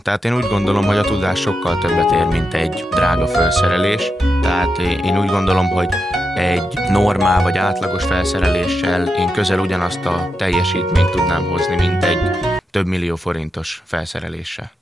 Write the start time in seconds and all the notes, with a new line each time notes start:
0.36 D#5
0.42 F#1 F#3 C#5
0.64 C#4 F#4 A#4
0.83 F#1 C#4 F#4 A#4 D#5
1.04 C#2 C#3 C#5
1.27 C#4 F#4 A#4
1.47 C#4 F#4 A#4 B4
1.67 F#1 F#3 A#4
1.88 D#4 F#4 G#4 C#5
2.10 F#1 D#4 F#4 C#5
2.30 A#1 F#3 F#4
2.54 D#4 F#4 C#5
2.72 D#4 F#4 C#5
2.92 B1 B3 D#5
3.17 F#4 B4 D#5
3.30 F#5
3.34 B1 F#4 F5
3.39 B4 D#5
3.56 F#2 F#3 D#5
3.78 F#4 B4 D#5
3.99 F#4 B4 C#5 D#5
4.20 C#2 C#4 B4
4.42 F#4 G#4 A#4 C#5
4.62 C#2 F#4 G#4 C#5
4.83 C#2 C#4 G#4
5.07 G#4 C#5 F5
5.28 G#4 C#5 D#5 F5
5.46 F#2 F#3 F#5
5.71 F#4 A#4 C#5
5.89 F#2 F#4 G#5
5.93 A#4 C#5
6.11 C#2 C#3 F#5
6.35 F#4 A#4 C#5
6.55 F#4 A#4 C#5 F5
6.74 B1 B3 F#5
6.97 F#4 B4 D#5
7.16 B1 F#4 B4 D#5
7.21 G#5
7.36 F#2 F#3 F#5
7.60 F#4 B4 D#5
7.81 F#4 B4 D#5 F5
8.00 C#2 C#4 C#5
8.23 F#4 G#4 C#5
8.42 C#2 F#4 G#4 C#5 D#5
8.62 C#2 C#4 C#5
8.84 G#4 A#4 C#5 F5
9.06 G#4 C#5 F5
9.26 F#3 F#4
9.36 F#4
9.41 F#4
9.49 F#4 A#4 C#5
9.58 F#4
9.65 F#4
9.69 F#4 A#4 C#5
9.81 F#4
9.89 C#3 F#4
9.95 F#4
10.03 F#4
10.11 F#4 A#4 C#5
10.18 F#4
10.32 F#4 A#4 C#5
10.52 F#2 F#3 A#4
10.74 F#4 A#4 C#5
10.95 F#2 F#4 A#4 B4 C#5
11.08 B4
11.15 C#2 C#3 A#4
11.38 F#4 A#4 C#5
11.58 F#4 G#4 A#4 C#5
11.79 F#2 F#3 F#4
12.02 F#3 D#4 F4 C#5
12.21 F#2 D#4 F#4 C#5
12.34 F4
12.42 A#1 F#3 D#4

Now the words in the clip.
Tehát én úgy gondolom, hogy a tudás sokkal többet ér, mint egy drága felszerelés. Tehát én úgy gondolom, hogy egy normál vagy átlagos felszereléssel én közel ugyanazt a teljesítményt tudnám hozni, mint egy több millió forintos felszereléssel.